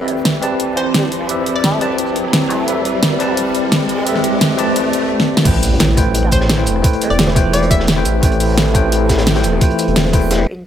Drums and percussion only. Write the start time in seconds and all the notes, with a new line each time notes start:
0.08 closed hi-hat
0.25 snare, closed hi-hat
0.43 closed hi-hat
0.60 closed hi-hat
0.77 closed hi-hat
0.86 cross-stick
0.94 snare, closed hi-hat
1.12 closed hi-hat
1.21 cross-stick
1.29 closed hi-hat
1.46 closed hi-hat
1.64 snare, closed hi-hat
1.81 closed hi-hat
1.98 closed hi-hat
2.16 closed hi-hat
2.25 cross-stick
2.33 snare, closed hi-hat
2.50 closed hi-hat
2.68 closed hi-hat
2.85 closed hi-hat
3.03 snare, closed hi-hat
3.20 closed hi-hat
3.37 closed hi-hat
3.55 closed hi-hat
3.64 cross-stick
3.72 snare, closed hi-hat
3.89 closed hi-hat
3.98 cross-stick
4.07 closed hi-hat
4.16 cross-stick, snare
4.24 closed hi-hat
4.41 snare, closed hi-hat
4.59 closed hi-hat
4.76 closed hi-hat
4.93 closed hi-hat
5.02 cross-stick
5.20 snare
5.37 snare
5.45 kick, closed hi-hat, crash
5.54 closed hi-hat
5.63 closed hi-hat, open hi-hat, shaker
5.80 snare, closed hi-hat
5.97 kick, closed hi-hat, shaker
6.14 closed hi-hat
6.31 kick, closed hi-hat, shaker
6.41 cross-stick, snare
6.49 snare, closed hi-hat
6.66 closed hi-hat, shaker
6.76 cross-stick
6.84 kick, closed hi-hat
6.93 closed hi-hat
7.02 closed hi-hat, shaker
7.11 closed hi-hat
7.19 snare, closed hi-hat
7.28 snare
7.36 kick, closed hi-hat, shaker
7.53 closed hi-hat
7.63 closed hi-hat
7.71 kick, closed hi-hat, shaker
7.80 cross-stick, snare
7.87 snare, closed hi-hat
7.97 snare
8.05 closed hi-hat, shaker
8.23 kick, closed hi-hat
8.32 closed hi-hat
8.40 closed hi-hat, open hi-hat, shaker
8.58 snare, closed hi-hat
8.75 kick, closed hi-hat, shaker
8.92 closed hi-hat
9.09 kick, snare, closed hi-hat, shaker
9.18 cross-stick, snare, closed hi-hat
9.26 snare, closed hi-hat
9.35 snare, closed hi-hat
9.43 closed hi-hat, shaker
9.53 cross-stick
9.61 kick, closed hi-hat
9.71 closed hi-hat
9.79 closed hi-hat, shaker
9.88 closed hi-hat
9.96 snare, closed hi-hat
10.04 snare
10.13 kick, closed hi-hat, shaker
10.31 snare, closed hi-hat